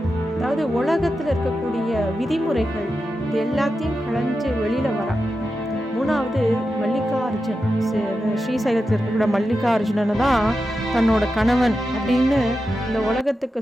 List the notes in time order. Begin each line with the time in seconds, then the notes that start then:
0.03 E2 E3 G3 B3 E4 A4 B4, taiko
0.35 E2 E3 B3
0.67 E2 E3 B3 G4
0.99 E2 E3 B3, taiko
1.15 F4
1.29 E2 E3 B3 G4
1.62 E2 E3 B3
1.74 E4
1.93 E2 E3 B3 E4 G4
2.25 E2 E3 B3 A4
2.37 G4
2.56 D2 D3 A3 D4 F4 A4 D5
2.88 D2 D3 A3 D4
3.19 D2 D3 A3 D4
3.50 D2 D3 A3 D4
3.71 E4
3.82 D2 D3 A3 D4
3.86 F4
4.14 D2 D3 A3 D4
4.29 D4
4.45 D2 A3 D4
4.49 E4
4.77 D2 D3 A3 D4
4.91 F4
5.09 A2 E3 A3 C4 E4 A4 C5, taiko
5.41 A2 A3 C4 E4
5.73 A2 A3 C4
6.04 A2 A3 C4 E4 C5, taiko
6.36 A2 A3 C4
6.67 A2 A3 C4 E4
6.99 A2 A3 C4 A4
7.30 A2 A3 C4 E4
7.62 A2 A3 C4
7.93 A2 A3 C4 E4
8.25 D3 A3 C4
8.57 C3 A3 C4 E4
8.88 A2 D3 A3 C4
9.20 C3 A3 C4 E4
9.51 A2 B2 A3 A4 C5
9.82 A2 A3 C4 E4
10.14 C2 C3 G3 C4 E4 G4 C5 E5 G5, taiko, impact
10.45 C3 G3 G4 B4 C5 E5 G5
10.77 C2 C3 G3 G4 C5 E5 G5
11.09 C2 E3 E4 G4 C5 E5 G5
11.40 C2 C3 C4 G4 C5 E5 G5
11.72 C3 G3 G4 C5 E5 G5
12.03 C2 C3 G3 G4 C5 E5 G5
12.35 C3 G3 A3 G4 A4 C5 E5 G5
12.66 G1 G2 G3 A3 B3 D4 A4 B4 D5 G5
12.98 G3 D4 A4 B4 D5 G5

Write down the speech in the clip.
அதாவது உலகத்தில் இருக்கக்கூடிய விதிமுறைகள் இது எல்லாத்தையும் களைஞ்சு வெளியில் வரா. மூணாவது மல்லிகார்ஜுன் ஸ்ரீசைலத்தில் இருக்கக்கூடிய மல்லிகார்ஜுனனை தான் தன்னோட கணவன் அப்படின்னு இந்த உலகத்துக்கு